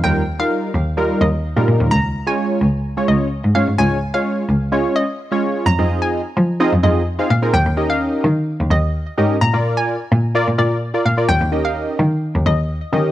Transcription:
X:1
M:4/4
L:1/16
Q:1/4=128
K:Ebmix
V:1 name="Synth pluck"
g2 z f3 z4 e z4 z | b2 z a3 z4 e z3 f z | a2 z f3 z4 e z4 z | b2 z a3 z4 e z3 f z |
g2 z f3 z4 e z4 z | b2 z a3 z4 =d z3 f z | g2 z f3 z4 e z4 z |]
V:2 name="Synth keys"
[G,EFB]2 z [G,EFB]3 z2 [G,EFB]3 z2 [G,EFB]3 | z3 [A,DFd]3 z3 [A,DFd]3 z2 [A,DFd] z | [A,DFd]2 z [A,DFd]3 z2 [A,DFd]3 z2 [A,DFd]3 | z [CEFAe]4 z3 [CEFAe] z [CEFAe]2 z [CEFAf] z [CEFAB] |
z2 [DEGBe]4 z8 [DEGBe]2 | z [FB=d]4 z3 [FBd] z [FBd]2 z [FBd] z [FBd] | z2 [DEGBe]4 z8 [DEGBe]2 |]
V:3 name="Cello" clef=bass
E,,2 z4 E,,4 E,,3 B,, B,, E,, | D,,2 z4 D,,4 D,,3 A,, A,, A,, | D,,2 z4 D,,2 z8 | F,, F,,4- F,, F,2 z F,, F,,4 B,,2 |
E,, E,,4- E,, E,2 z E,, E,,4 A,,2 | B,, B,,4- B,, B,,2 z B,, B,,4 B,,2 | E,, E,,4- E,, E,2 z E,, E,,4 E,2 |]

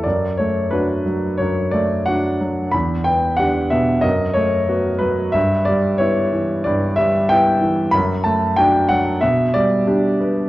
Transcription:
X:1
M:4/4
L:1/8
Q:1/4=91
K:D
V:1 name="Grand piano"
d c B2 c d f2 | b g f e _e c2 B | e d c2 d e g2 | b a g f e d3 |]
V:2 name="Grand piano"
F,, A, [DF] F, F,, A, [DF] F, | E,, B, [DG] B,, F,, A, [B,F] F, | G,, G, [B,E] E, G,, G, [B,E] E, | F,, A, [DF] F, B,, G, [DG] B, |]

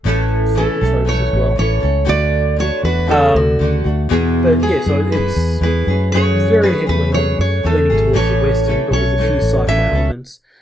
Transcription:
X:1
M:4/4
L:1/16
Q:"Swing 16ths" 1/4=119
K:A
V:1 name="Steel-string acoustic guitar"
z4 A4 c4 c4 | d4 c2 B2 A2 F4 z2 | z4 G4 B4 B4 | c4 B2 B2 c2 c2 A4 |
c6 c6 e4 |]
V:2 name="Nylon-string guitar"
[A,,E,A,CA]4 [E,A,CA]2 [A,CA]2 [E,A,CA]4 [E,A,CA]2 [A,CA]2 | [D,A,DF]4 [D,A,DF]2 [A,DF]2 [D,A,DF]4 [D,A,DF]2 [A,DF]2 | [E,,B,,E,G,B,G]4 [E,G,B,G]2 [E,G,B,G]2 [E,G,B,G]4 [E,G,B,G]2 [F,A,CG]2 | [F,,C,F,A,CG]4 [F,A,CG]2 [F,A,CG]2 [F,A,CG]4 [F,A,CG]2 [F,A,CG]2 |
[A,,E,A,CA]4 [E,A,CA]2 [A,CA]2 [E,A,CA]4 [E,A,CA]2 [A,CA]2 |]
V:3 name="Fingered electric bass" clef=bass
A,,,4- A,,, z B,,,4 A,,,2 A,,,2 C,,2 | D,,4- D,, z E,,4 D,,2 D,,2 D,,2 | E,,4- E,, z F,,4 E,,2 E,,2 F,,2- | F,,4- F,, z E,,4 F,,2 E,,2 G,,,2 |
A,,,4- A,,, z B,,,4 A,,,2 A,,,2 C,,2 |]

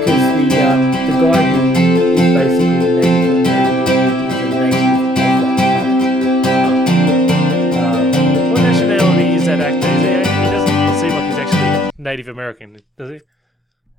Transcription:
X:1
M:4/4
L:1/8
Q:1/4=141
K:C
V:1 name="Twelve-string acoustic guitar"
[C,G,CEG] [CEG] [C,G,CEG] [CEG] [G,CEG] [CEG] [C,G,CEG] [CEG] | [F,CFA] [CFA] [F,CFA] [CFA] [F,CFA] [CFA] [F,CFA] [CFA] | [C,G,CEG] [CEG] [C,G,CEG] [CEG] [G,CEG] [CEG] [C,G,CEG] [CEG] | [C,G,CEG] [CEG] [C,G,CEG] [CEG] [G,CEG] [CEG] [C,G,CEG] [CEG] |
[_B,,D,F,CD_B] [F,CDB] [B,,D,F,CDB] [F,CDB] [F,CDB] [F,CDB] [B,,D,F,CDB] [F,CDB] | [_B,,D,F,CD_B] [F,CDB] [B,,D,F,CDB] [F,CDB] [F,CDB] [F,CDB] [B,,D,F,CDB] [F,CDB] | [G,,D,G,B,DB] [G,B,DB] [G,,D,G,B,DB] [G,B,DB] [G,B,DB] [G,B,DB] [G,,D,G,B,DB] [G,B,DB] |]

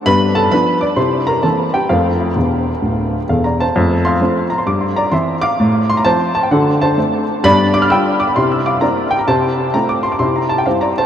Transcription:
X:1
M:4/4
L:1/16
Q:"Swing" 1/4=130
K:F
V:1 name="Grand piano"
[=B=b]2 [Aa]2 [Bb]2 [dd']2 [cc']2 [_B_b]2 [Aa]2 [Gg]2 | [Fcf]12 (3[Af]2 [db]2 [ca]2- | [ca]2 [fc']4 b c' d' c' [db]2 [ec']2 [fd']2- | [fd']2 c' b [ca]2 a g [A^f]2 [ca]2 z4 |
[d=b]2 d' f' [ge']2 d' b c' e' [fd']2 [d_b]2 g b | [ca]4 b d' c' d' c' b a g (3[cf]2 [db]2 [ca]2 |]
V:2 name="Grand piano"
[G,,=B,]4 [F,B,D]4 [C,E]4 [E,_B,C]4 | [F,,A,]4 [E,,,E,,]4 [D,,,D,,]4 [E,,,E,,]4 | [F,,A,]4 [F,A,C]4 G,,4 [E,C]4 | A,,4 [F,C]4 [D,^F]4 [A,CD]4 |
[G,,=B,]4 [G,DF]4 [C,E]4 [_B,CE]4 | C,4 [A,CF]4 [C,E]4 [G,CE]4 |]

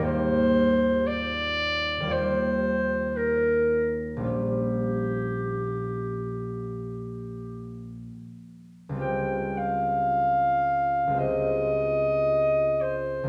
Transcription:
X:1
M:4/4
L:1/16
Q:1/4=55
K:Bbdor
V:1 name="Clarinet"
c4 =d4 c4 B3 z | G12 z4 | g2 f6 e6 c2 |]
V:2 name="Harp"
[E,,G,B,CEFG]8 [E,,G,B,FG]8 | [B,,,G,DFG]16 | [D,,G,CFG]8 [D,,A,CFG]8 |]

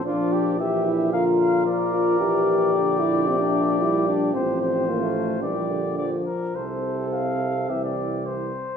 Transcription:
X:1
M:4/4
L:1/16
Q:1/4=111
K:F
V:1 name="Trumpet"
d4 e4 f2 f2 d4- | d16 | c2 c6 d4 d2 B2 | c4 f4 e d3 c4 |]
V:2 name="Flugelhorn"
F2 G2 G4 B4 B4- | B4 G12- | G4 F4 G6 z2 | A8 G6 z2 |]
V:3 name="French horn"
D4 G2 E2 F6 F2 | G6 E2 C D3 E2 D2 | C4 B, A,3 G,3 z F,4 | C12- C2 z2 |]
V:4 name="Euphonium" clef=bass
F,4 E,4 D,4 F,4 | E,4 D,4 C,4 G,4 | F,8 E,2 D,4 z2 | C,8 E,6 z2 |]
V:5 name="Tuba" clef=bass
B,,,16 | B,,,16 | A,,,8 B,,,6 z2 | C,,8 C,,6 z2 |]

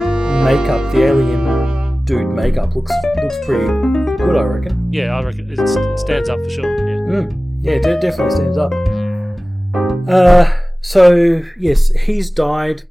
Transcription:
X:1
M:4/4
L:1/16
Q:"Swing" 1/4=116
K:Fm
V:1 name="Hollow-body jazz guitar"
F6 =E8 z2 | z6 f =d e _d c B A C E G | A2 z8 G2 c2 B2- | B2 A6 z2 B2 e2 d2- |
d2 c6 z8 |]
V:2 name="Grand piano"
z2 [B,DFG]6 z2 [B,D=EG]2 z4 | [A,CEG]2 z8 [A,CEB]2 z4 | [A,CEG]2 z8 [A,CEG]2 z4 | z12 z2 [A,CEG]2 |
z8 z2 [A,CEG]2 z4 |]
V:3 name="Tenor saxophone" clef=bass
B,6 G,8 z2 | z16 | z16 | z16 |
z16 |]
V:4 name="Upright bass" clef=bass
G,,,8 C,,8 | F,,4 =E,,4 _E,,4 D,,4 | C,,4 B,,,4 A,,,4 G,,,4 | F,,,4 A,,,4 C,,4 E,,4 |
F,,4 A,,4 G,,4 C,4 |]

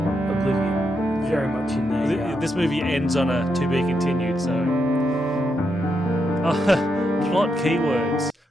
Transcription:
X:1
M:3/4
L:1/16
Q:1/4=65
K:Dm
V:1 name="Grand piano"
D,, A,, D E A E D A,, D A,, D A,, | F,, C, C F A F C C, C C, C C, | G,, D, B, D A D B, D, B, D, B, D, |]
V:2 name="Cello" clef=bass
G,4 A,6 z2 | F,8 D,4 | F,4 G,4 B,4 |]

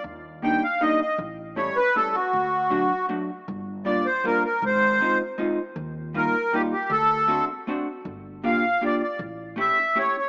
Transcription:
X:1
M:3/4
L:1/8
Q:1/4=157
K:Gm
V:1 name="Accordion"
z2 g f e e | z2 ^c =B A ^F- | ^F4 z2 | z2 d c B B |
c3 z3 | z2 B2 G G | A3 z3 | z2 f2 d d |
z2 =e2 ^c c |]
V:2 name="Hollow-body jazz guitar"
z2 [G,B,DE] z [G,B,DE] z | z2 [G,A,^C=E] z [G,A,CE] z | z2 [^F,A,D^F] z [F,A,DF] z | z2 [G,B,DF] z [G,B,DF] z |
z2 [_A,CEF] z [A,CEF] z | z2 [G,B,EF] z [G,B,EF] z | z2 [A,CD^F] z [A,CDF] z | z2 [B,DFG] z [B,DFG] z |
z2 [A,^C=EG] z [A,CEG] z |]
V:3 name="Upright bass" clef=bass
E,,4 z2 | A,,,4 z2 | D,,4 z2 | G,,,4 z2 |
_A,,,4 z2 | E,,4 z2 | D,,4 z2 | G,,,4 z2 |
A,,,4 z2 |]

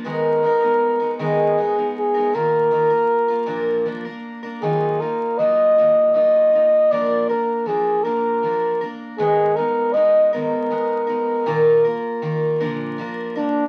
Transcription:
X:1
M:6/8
L:1/16
Q:3/8=53
K:Ebm
V:1 name="Flugelhorn"
B6 A4 A2 | B8 z4 | A2 B2 e4 e4 | =d2 B2 A2 B4 z2 |
A2 B2 e2 B6- | B8 z2 =D2 |]
V:2 name="Steel-string acoustic guitar"
[A,,E,A,CEB]2 [A,CEB] [A,CEB]2 [A,CEB] [A,,E,A,CEB]2 [A,CEB] [A,CEB]2 [A,CEB] | [B,,E,B,FB]2 [E,B,FB] [B,FB]2 [B,FB] [B,,F,B,=DB]2 [F,B,DB] [B,DB]2 [B,DB] | [E,G,B,EF]2 [B,EF]2 [G,B,EF]2 [E,G,B,EF]2 [G,B,EF]2 [B,EF]2 | [B,,F,B,=DB]2 [B,DB]2 [F,B,DB]2 [B,,F,B,DB]2 [F,B,DB]2 [B,DB]2 |
[A,,E,A,CEB]2 [A,CEB]2 [A,CEB]2 [A,,E,A,CEB]2 [A,CEB]2 [A,CEB]2 | [B,,E,B,FB]2 [B,FB]2 [E,B,FB]2 [B,,=D,F,B,=DB]2 [F,B,DB]2 [F,B,DB]2 |]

